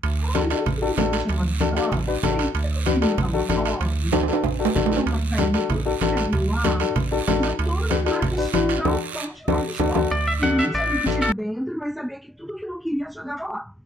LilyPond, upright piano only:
\new Staff \with { instrumentName = "Upright piano" } { \time 4/4 \key d \major \tempo 4 = 190 r4 <d' fis' a'>8 <d' fis' a'>8 r8 <d' fis' a'>8 <d' fis' a'>8 r8 | r4 <d' fis' a'>8 <d' fis' a'>8 r8 <d' fis' b'>8 <d' fis' a'>8 r8 | r4 <d' fis' b'>8 <d' fis' a'>8 r8 <d' fis' a'>8 <d' fis' a'>8 r8 | r4 <d' fis' a'>8 <d' fis' a'>8 r8 <d' fis' a'>8 <d' fis' a'>8 r8 |
r4 <d' fis' a'>8 <d' fis' a'>8 r8 <d' fis' a'>8 <d' fis' a'>8 r8 | r4 <d' fis' a'>8 <d' fis' a'>8 r8 <d' fis' a'>8 <d' fis' a'>8 r8 | r4 <d' fis' b'>8 <d' fis' a'>8 r8 <d' fis' b'>8 <d' fis' b'>8 r8 | <d' fis' a'>8 r4. <d' fis' a'>8 r8 <d' fis' a'>8 <d' fis' a'>8 |
r4 <d' fis' a'>8 r4. <d' fis' a'>8 r8 | }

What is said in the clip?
Olha, aí tem um setor chamado estoque? Tem. Você conseguiu mandar uma foto? Vamos tomar um café e quanto que você viu lá? Então, todas as marcas tinham um galpão chamado estoque, que ninguém sabia o que tinha dentro, mas sabia que tudo que não queria jogava lá.